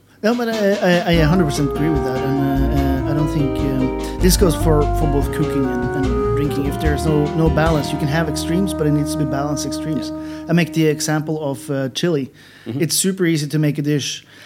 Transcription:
0.32 snare
0.52 snare
0.72 snare
0.92 snare
1.13 A#1 A#2 G#3 C4 D4, kick, closed hi-hat
1.33 A#1 F4, closed hi-hat
1.54 G#4, cross-stick, closed hi-hat
1.75 A#3 D#4 F4 G4, closed hi-hat
1.95 C2 C3, kick, closed hi-hat
2.15 A#3 D#4 F4, cross-stick, closed hi-hat
2.36 F4, closed hi-hat
2.55 A#1 F4, closed hi-hat
2.76 C#2 C#3 A#3 D#4 F4, kick, cross-stick, closed hi-hat
2.96 A#1 E4, closed hi-hat
3.17 A1 C#4 G#4 B4, closed hi-hat
3.38 C4 D#4 G4 A#4, closed hi-hat
3.58 G#1 G#3, kick, cross-stick, closed hi-hat
3.79 C4 G4 A#4, closed hi-hat
3.99 cross-stick, closed hi-hat
4.19 G#1 F3 A#3 D4, closed hi-hat
4.39 G1 G2 D4, kick, closed hi-hat
4.60 G1 F4, closed hi-hat
4.81 cross-stick, closed hi-hat
5.01 D#3 A#3 C#4, closed hi-hat
5.21 B1 B2 G#4, kick, closed hi-hat
5.42 D#3 A#3 C#4, cross-stick, closed hi-hat
5.62 F#4, closed hi-hat
5.82 B1, closed hi-hat
6.03 A#1 A#2 G#3 C4 D4 G#4, kick, cross-stick, closed hi-hat
6.23 A#1, closed hi-hat
6.43 A#1 G#3 C4 D4, closed hi-hat
6.48 G4
6.64 G3 D4 F4, kick, closed hi-hat
6.84 D#2 D#3, kick, cross-stick, closed hi-hat
7.05 G3 D4 F4, closed hi-hat
7.25 cross-stick, closed hi-hat
7.46 D#2 G3 F4, kick, closed hi-hat
7.62 D#3, kick, floor tom, crash
7.66 D#2 G3 D#4
7.77 F4

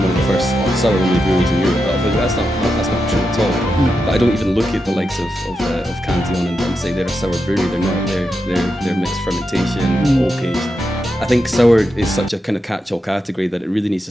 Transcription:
Already playing: A2 D3 A3 D4 F4 A4
0.16 C2 C3 E3 G3 C4 E4 G4 B4 C5 C#5 E5, kick, open hi-hat, cowbell
0.40 C2 G3 C4 E4 G4 C5 G5
0.65 C2 C3 E3 G3 C4 E4 G4 C5 A5, snare, open hi-hat, cowbell
0.79 snare
0.89 C3 G3 C4 E4 G4 C5
1.02 G5, snare
1.14 C2 G3 C4 E4 G4 C5 G5, kick, open hi-hat, cowbell
1.39 C2 C3 G3 C4 E4 G4 C5 E5 G5, kick, cowbell
1.63 C2 C3 E3 G3 C4 E4 G4 C5 E5, snare, open hi-hat, cowbell
1.89 C#2 G3 C4 E4 G4 C5
2.13 D1 D2 A2 D3 A3 D4 F4 A4 D5 F5, kick, open hi-hat, cowbell
2.38 D1 D3 A3 D4 F4 A4 C5 D5
2.62 D1 D2 A2 D3 A3 D4 F4 A4 D5, snare, open hi-hat, cowbell
2.75 snare
2.88 D1 D2 A2 D3 A3 D4 F4 A4
3.11 A1 A2 D3 A3 D4 F4 A4, kick, snare, cowbell
3.37 A1 D2 A2 D3 A3 D4 F4 A4, snare, cowbell
3.50 snare
3.60 G1 A2 D3 A3 D4 F4 A4, mid tom, cowbell
3.64 C5
3.85 A1 D3 A3 D4 F4 A4 D5, floor tom
3.98 kick
4.11 G1 G2 D3 G3 D4 G4 A#4, kick, closed hi-hat
4.35 G1 D4 G4 A#4, closed hi-hat
4.60 G1 G3 D4 G4 A#4 C5 D5 F5, snare, closed hi-hat
4.84 G2 D4 G4 A#4 G5, closed hi-hat
5.09 G1 G3 D4 G4 A#4 A#5, closed hi-hat
5.34 D4 G4 A#4, closed hi-hat
5.48 F5
5.59 G1 D4 G4 A#4, snare, closed hi-hat
5.83 E1 D4 G4 A#4 G5, closed hi-hat
6.08 F1 F2 C3 F3 A3 C4 F4 A4 F5, kick, closed hi-hat
6.33 F2 C4 F4 A4, closed hi-hat
6.46 E5
6.58 F1 A3 C4 F4 A4, snare, closed hi-hat
6.82 C4 F4 A4 D5, closed hi-hat
7.07 F1 F3 A3 C4 F4 A4 C5, closed hi-hat
7.32 F1 C4 F4 A4, closed hi-hat
7.56 F#1 A3 C4 F4 G4 A4 C5, snare, closed hi-hat
7.81 G1 G2 D3 G3 D4 G4 B4 D5, closed hi-hat
8.06 G1 G3 D4 G4 B4, closed hi-hat
8.31 G1 D4 G4 B4 C5, closed hi-hat
8.55 G1 G3 D4 G4 B4 F5, snare, closed hi-hat
8.80 G2 D4 G4 B4 G5, closed hi-hat
9.05 G1 G3 D4 G4 B4 B5, closed hi-hat
9.30 D4 G4 B4, closed hi-hat
9.41 F5
9.55 B1 G3 D4 G4 B4, snare, closed hi-hat
9.79 C2 C3 G3 C4 E4 C5 G5, closed hi-hat
10.04 C2 C3 E3 G3 C4 E4 C5 F5, closed hi-hat
10.29 C3 G3 C4 E4, closed hi-hat
10.42 E5
10.54 E2 G3 C4 E4 C5, snare, closed hi-hat
10.78 D1 D2 A2 D3 D4 F4 A4 B4 D5, closed hi-hat
11.03 D1 D3 A3 D4 F4 A4 C5, closed hi-hat
11.28 D1 D4 F4 A4, closed hi-hat
11.52 G1 A3 D4 F4 A4, snare, closed hi-hat
11.76 F1 D4 F4 A4, closed hi-hat
12.01 G1 G2 D3 G3 D4 G4 A#4 A5, kick, closed hi-hat

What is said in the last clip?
one of the first sour-only breweries in Europe. But obviously, that's not, not that's not true at all. But I don't even look at the likes of of, uh, of Cantillon and, and say they're a sour brewery. They're not. They're they're they're mixed fermentation, oak aged. I think sour is such a kind of catch-all category that it really needs to